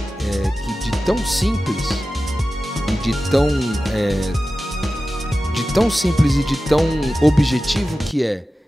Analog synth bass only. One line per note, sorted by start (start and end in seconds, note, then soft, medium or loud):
0.20 0.30 C#2 medium
0.32 0.42 C#2 medium
0.56 0.66 F#1 medium
0.81 0.91 F#1 medium
1.05 1.15 F#1 medium
1.17 1.27 F#1 medium
1.30 1.39 F#1 medium
1.54 1.64 F#2 medium
1.78 1.88 F#1 medium
2.15 2.25 C#2 medium
2.27 2.37 C#2 medium
2.52 2.61 F#1 medium
2.76 2.86 F#1 medium
3.00 3.10 F#1 medium
3.12 3.22 F#1 medium
3.25 3.35 F#2 medium
3.49 3.59 C#2 medium
3.73 3.83 C#2 medium
4.10 4.20 F#1 medium
4.22 4.32 F#1 medium
4.47 4.56 D#1 medium
4.71 4.81 D#1 medium
4.95 5.05 D#1 medium
5.08 5.17 D#1 loud
5.20 5.30 D#1 medium
5.44 5.54 D#2 medium
5.69 5.78 D#1 medium
6.05 6.15 C#2 medium
6.17 6.27 C#2 medium
6.42 6.52 D#1 medium
6.66 6.76 D#1 medium
6.90 7.00 D#1 medium
7.02 7.12 D#1 loud
7.15 7.25 D#2 medium
7.39 7.49 A#1 medium
7.64 7.73 D#1 medium
8.00 8.10 D#1 medium